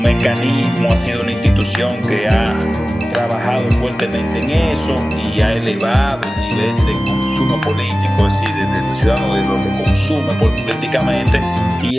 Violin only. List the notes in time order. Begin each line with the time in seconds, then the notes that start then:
0.06 F5
0.91 D5
6.23 A#5
6.80 C6
7.89 A5
9.00 G5
9.84 D#5
10.68 G5
11.24 A5
11.81 F5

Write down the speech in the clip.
mecanismo, ha sido una institución que ha trabajado fuertemente en eso y ha elevado el nivel de consumo político, es decir, del ciudadano, de lo que consume políticamente, y